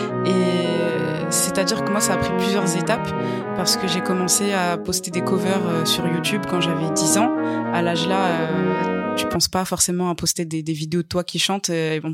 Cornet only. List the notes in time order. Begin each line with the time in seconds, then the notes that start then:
0.08 D#5
0.64 B4
1.19 C#5
1.74 C#5
2.29 A#4
2.86 A#4
3.43 G#4
5.12 D#4
5.41 F#4
5.69 G#4
5.97 F#4
6.25 E4
6.52 G#4
6.80 G4
7.08 G4
7.36 A#4
7.92 B4
8.19 F#4
8.47 A#4
9.03 D#5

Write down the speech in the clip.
Et c'est-à-dire que moi ça a pris plusieurs étapes parce que j'ai commencé à poster des covers euh, sur YouTube quand j'avais 10 ans. À l'âge là euh, tu penses pas forcément à poster des, des vidéos de toi qui chantes et en